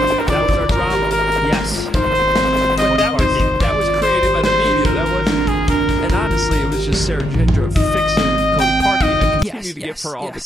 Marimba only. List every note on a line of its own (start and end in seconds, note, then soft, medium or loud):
0.00 0.21 D4 medium
0.29 0.46 F4 medium
0.50 0.83 F4 medium
0.91 1.25 G4 medium
1.32 1.66 G#4 medium
1.74 1.91 F4 medium
1.95 2.28 D#4 medium
2.36 2.70 C4 medium
2.78 3.11 C4 medium
3.19 3.36 D#4 medium
3.40 3.74 D#4 medium
3.82 4.16 F4 medium
4.23 4.57 G4 medium
4.65 4.82 D4 medium
4.85 5.19 F4 medium
5.27 5.61 D4 medium
5.68 6.02 D4 medium
6.10 6.27 F4 medium
6.31 6.64 F4 medium
6.72 7.06 G4 medium
7.13 7.47 G#4 medium
7.55 7.72 F4 medium
7.76 8.10 D#4 medium
8.18 8.52 C4 medium
8.59 8.93 C4 medium
9.01 9.18 D#4 medium
9.21 9.43 D#4 medium